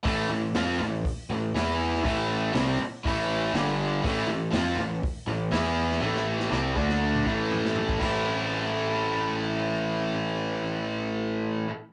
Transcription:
<<
  \new Staff \with { instrumentName = "Distorted electric guitar" } { \clef bass \time 4/4 \key a \minor \tempo 4 = 121 <a, e a>8 <a, e>8 <f c' f'>8 <a, e>8 r8 <a, e>8 <e b e'>4 | <a, e a>4 <c g c'>8 r8 <a, e a>4 <g, d g>4 | <a, e a>8 <a, e>8 <f c' f'>8 <a, e>8 r8 <a, e>8 <e b e'>4 | <a, e a>4 <c g c'>8 <d a d'>4 <a, e a>4. |
<a, e a>1~ | <a, e a>1 | }
  \new Staff \with { instrumentName = "Overdriven electric guitar" } { \clef bass \time 4/4 \key a \minor <a, e a>8 <a, e>8 <f c' f'>8 <a, e>8 r8 <a, e>8 <e b e'>4 | <a, e a>4 <c g c'>8 r8 <a, e a>4 <g, d g>4 | <a, e a>8 <a, e>8 <f c' f'>8 <a, e>8 r8 <a, e>8 <e b e'>4 | <a, e a>4 <c g c'>8 <d a d'>4 <a, e a>4. |
<a, e a c' e'>1~ | <a, e a c' e'>1 | }
  \new Staff \with { instrumentName = "Picked electric bass" } { \clef bass \time 4/4 \key a \minor a,,8 a,,8 f,8 a,,8 r8 a,,8 e,4 | a,,4 c,8 r8 a,,4 g,,4 | a,,8 a,,8 f,8 a,,8 r8 a,,8 e,4 | a,,4 c,8 d,4 a,,4. |
a,,1~ | a,,1 | }
  \new DrumStaff \with { instrumentName = "Drums" } \drummode { \time 4/4 <hho bd>4 <hho sn>8 sn8 <hho bd>4 <hho sn>8. sn16 | <hho bd>4 <hho sn>4 <hho bd>4 <hho sn>4 | <hho bd>4 <hho sn>8 sn8 <hho bd>4 <hho sn>8. sn16 | tommh16 sn8 sn16 sn8 bd16 sn16 r16 toml16 bd8 tomfh16 sn16 tomfh16 bd16 |
<cymc bd>4 r4 r4 r4 | r4 r4 r4 r4 | }
>>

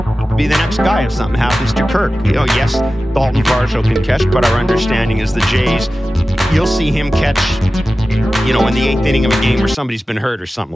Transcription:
<<
  \new Staff \with { instrumentName = "Analog synth pad" } { \time 4/4 \key a \lydian \tempo 4 = 123 << { <g' c''>1~ | <g' c''>1 | <fis' cis''>1~ | <fis' cis''>1 |
<g' c''>1 | } \\ { <a e'>1~ | <a e'>1~ | <a e'>1~ | <a e'>1 |
<a e'>1 | } >> }
  \new Staff \with { instrumentName = "Synth stab" } { \time 4/4 \key a \lydian r4. <c' g' a' e''>8 r4. <c' g' a' e''>8 | r4. <c' g' a' e''>8 r2 | r4. <a e' fis' cis''>8 r4. <a e' fis' cis''>8 | r4. <a e' fis' cis''>8 r8 <a e' fis' cis''>8 r4 |
r4. <c' g' a' e''>8 r2 | }
  \new Staff \with { instrumentName = "Synth pluck" } { \time 4/4 \key a \lydian r1 | r1 | a'16 r16 fis'16 fis'16 r8 fis'4. r4 | r1 |
r1 | }
  \new Staff \with { instrumentName = "Acid bass" } { \clef bass \time 4/4 \key a \lydian a,16 a,16 a,16 a16 a,16 a16 g16 c'16 a16 a,16 a,,16 a16 a,16 a,16 g16 c'16 | r8 g,16 a,16 a,16 a,16 r4 a,16 a,16 d16 a,16 a16 a,16 | fis,16 fis,16 fis,16 fis16 fis,16 fis16 e16 a16 fis16 fis,16 fis,,16 fis16 fis,16 fis,16 e16 a16 | r8 e,16 fis,16 fis,16 fis,16 r4 e,16 fis,16 fis,16 e,16 fis,16 fis16 |
a,16 a,16 a,16 a16 a,16 a16 g16 c'16 a16 a,16 a,,16 a16 a,16 a,16 g16 c'16 | }
  \new Staff \with { instrumentName = "Sub bass" } { \clef bass \time 4/4 \key a \lydian a,,1~ | a,,1 | fis,,1~ | fis,,1 |
a,,1 | }
  \new DrumStaff \with { instrumentName = "Drums" } \drummode { \time 4/4 r4 hc4 r4 hc4 | r4 hc4 r4 hc4 | r4 hc4 r4 hc4 | r4 hc4 r4 hc4 |
r4 hc4 r4 hc4 | }
>>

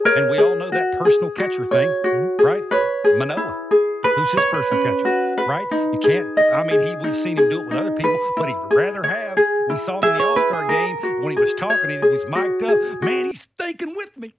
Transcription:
<<
  \new Staff \with { instrumentName = "Pedal steel guitar" } { \time 4/4 \key fis \mixolydian \tempo 4 = 90 r1 | r2 b'8 cis''16 b'4~ b'16 | r1 | r2. e''16 cis''16 b'16 gis'16~ |
gis'16 r2. r8. | }
  \new Staff \with { instrumentName = "Ukulele" } { \time 4/4 \key fis \mixolydian <ais' cis''>8 gis'8 fis'8 gis'8 fis'8 cis''8 fis'8 gis'8 | <b' cis''>8 gis'8 e'8 gis'8 b'8 cis''8 cis'8 fis'8 | b'8 dis'8 gis'8 dis''8 gis'8 dis'8 gis'8 dis'8 | b'8 e'8 gis'8 cis''8 gis'8 e'8 gis'8 e'8 |
ais'8 fis'8 gis'8 cis''8 gis'8 fis'8 gis'8 fis'8 | }
>>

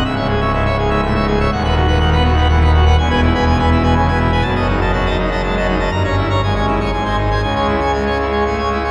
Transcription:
<<
  \new Staff \with { instrumentName = "Pipe organ" } { \time 3/4 \key cis \minor \tempo 4 = 122 e''16 <cis'' e''>16 gis'16 <cis'' e''>16 e''16 <cis'' e''>16 gis'16 <cis'' e''>16 e''16 <cis'' e''>16 gis'16 <cis'' e''>16 | fis''16 <b' fis''>16 fis'16 <b' fis''>16 fis''16 <b' fis''>16 fis'16 <b' fis''>16 fis''16 <b' fis''>16 fis'16 <b' fis''>16 | gis''16 <b' gis''>16 e'16 <b' gis''>16 gis''16 <b' gis''>16 e'16 <b' gis''>16 gis''16 <b' gis''>16 e'16 <b' gis''>16 | a''16 <dis'' a''>16 dis'16 <dis'' a''>16 a''16 <dis'' a''>16 dis'16 <dis'' a''>16 a''16 <dis'' a''>16 dis'16 <dis'' a''>16 |
bes''16 <des'' bes''>16 e'16 <des'' bes''>16 gis''16 <cis'' gis''>16 e'16 <cis'' gis''>16 gis''16 <bis' gis''>16 dis'16 <bis' gis''>16 | gis''16 <cis'' gis''>16 e'16 <cis'' gis''>16 gis''16 <cis'' gis''>16 e'16 <cis'' gis''>16 gis''16 <cis'' gis''>16 e'16 <cis'' gis''>16 | }
  \new Staff \with { instrumentName = "Pipe organ" } { \clef bass \time 3/4 \key cis \minor << { \tuplet 3/2 { cis,8 gis,8 r8 gis,8 r8 gis,8 a,8 gis,8 r8 } | \tuplet 3/2 { dis,8 dis8 r8 dis8 b8 dis8 e8 dis8 r8 } | \tuplet 3/2 { e,8 b,8 r8 b,8 b8 b,8 cis8 b,8 r8 } | \tuplet 3/2 { fis,8 fis8 r8 fis8 dis'8 fis8 gis8 fis8 r8 } |
\tuplet 3/2 { g,8 des'8 r8 gis,8 cis'8 r8 gis,8 dis'8 r8 } | \tuplet 3/2 { cis8 gis8 r8 gis8 cis'8 gis8 a8 gis8 r8 } | } \\ { cis,,2. | dis,,2. | e,,2. | fis,,2. |
g,,4 gis,,4 gis,,4 | cis,2. | } >> }
>>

